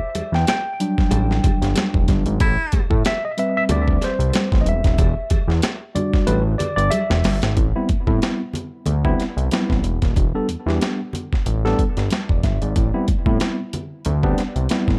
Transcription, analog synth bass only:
0.15 0.22 E2 medium
0.32 0.45 E2 medium
1.11 1.40 A1 loud
1.62 1.74 G1 medium
1.94 2.07 E1 medium
2.08 2.25 G1 medium
2.26 2.39 G#1 medium
2.40 2.57 A1 loud
2.73 2.80 A2 medium
2.90 3.03 A2 loud
3.69 3.98 D2 loud
4.19 4.32 C2 loud
4.52 4.65 A1 medium
4.66 4.82 E1 medium
4.85 4.97 D#1 medium
4.98 5.15 E1 loud
5.31 5.38 E2 soft
5.48 5.61 E2 loud
6.27 6.56 A1 loud
6.77 6.90 G1 loud
7.10 7.23 E1 medium
7.25 7.41 G1 medium
7.43 7.56 G#1 medium
7.56 7.73 A1 loud
7.89 7.97 A2 soft
8.07 8.20 A2 medium
8.86 9.15 D2 medium
9.37 9.50 C2 medium
9.70 9.82 A1 medium
9.83 10.00 E1 medium
10.02 10.15 D#1 medium
10.17 10.33 E1 loud
10.49 10.56 E2 soft
10.66 10.79 E2 loud
11.46 11.75 A1 loud
11.97 12.10 G1 medium
12.30 12.42 E1 medium
12.43 12.59 G1 medium
12.62 12.74 G#1 medium
12.76 12.92 A1 loud
13.08 13.15 A2 soft
13.26 13.39 A2 medium
14.06 14.34 D2 loud
14.56 14.68 C2 medium
14.87 14.98 A1 medium

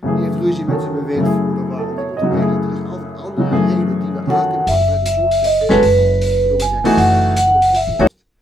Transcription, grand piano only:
0.03 1.14 F#2 soft
0.03 1.16 C#3 soft
0.03 1.21 E3 soft
0.03 1.19 A3 soft
0.08 1.22 G#4 soft
0.68 1.20 D#3 soft
0.68 1.21 C#4 soft
0.68 1.21 F#4 soft
0.68 1.22 A4 soft
1.15 2.29 F#2 soft
1.15 2.20 C#3 soft
1.21 2.35 A3 soft
1.21 2.38 E4 soft
1.26 2.39 G#4 soft
1.78 2.05 A4 soft
1.98 2.28 C#5 soft
2.17 2.44 D#5 soft
2.22 2.32 C#3 soft
2.22 2.36 F#3 soft
2.22 2.36 D#4 soft
2.22 2.37 F#4 soft
2.31 3.49 F#2 soft
2.31 3.36 C#3 soft
2.37 3.50 A3 soft
2.37 3.53 E4 soft
2.42 3.51 G#4 soft
3.37 3.50 C#3 soft
3.37 3.51 F#3 soft
3.37 3.52 D#4 soft
3.37 3.52 F#4 soft
3.51 4.67 F#2 soft
3.51 4.67 C#3 soft
3.51 4.67 E3 soft
3.51 4.67 A3 soft
3.51 4.68 G#4 medium
4.27 4.66 D#3 soft
4.27 4.67 C#4 soft
4.27 4.68 F#4 soft
4.27 4.68 A4 soft
5.69 5.81 G#3 medium
5.69 5.81 C#4 medium
5.69 5.82 F#4 medium
5.69 5.82 A4 medium
6.84 7.33 E3 medium
6.84 7.34 A3 medium
6.84 7.34 D#4 medium
6.84 7.34 F#4 medium
7.99 8.07 E3 medium
7.99 8.07 A3 medium
7.99 8.07 D#4 medium
7.99 8.07 F#4 medium

